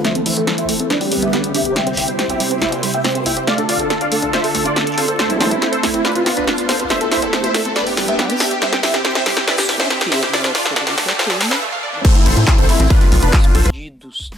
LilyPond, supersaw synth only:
\new Staff \with { instrumentName = "Supersaw synth" } { \time 4/4 \key a \minor \tempo 4 = 140 <c'' e''>16 a'16 <c'' e''>16 a'16 a'16 <c'' e''>16 a'16 a'16 <b' d''>16 g'16 g'16 <g' e''>16 g'16 g'16 <g' e''>16 g'16 | <e'' g''>16 c''16 <e'' g''>16 c''16 c''16 <e'' g''>16 c''16 c''16 <c'' e''>16 c''16 c''16 <e'' g''>16 c''16 c''16 <e'' g''>16 c''16 | <d'' f''>16 a'16 <d'' f''>16 a'16 a'16 <d'' f''>16 a'16 a'16 <c'' e''>16 a'16 a'16 <f' d''>16 a'16 a'16 <a' c''>16 a'16 | <a' c''>16 e'16 <a' c''>16 e'16 e'16 <a' c''>16 e'16 e'16 <d' b'>16 f'16 f'16 <d' b'>16 f'16 f'16 <a' c''>16 f'16 |
<c'' e''>16 a'16 <c'' e''>16 a'16 a'16 <c'' e''>16 a'16 a'16 <b' d''>16 g'16 g'16 <g' e''>16 g'16 g'16 <g' e''>16 g'16 | <c'' e''>16 g'16 <c'' e''>16 g'16 g'16 <c'' e''>16 g'16 g'16 <b' d''>16 g'16 g'16 <c'' e''>16 g'16 g'16 <c'' e''>16 g'16 | <f' d''>16 d'16 <f' d''>16 d'16 d'16 <f' d''>16 d'16 d'16 <a' c''>16 d'16 d'16 <d' b'>16 r4 | <a' c''>16 e'16 <a' c''>16 e'16 e'16 <a' c''>16 e'16 e'16 <d' b'>16 f'16 f'16 <d' b'>16 f'16 f'16 <a' c''>16 f'16 | }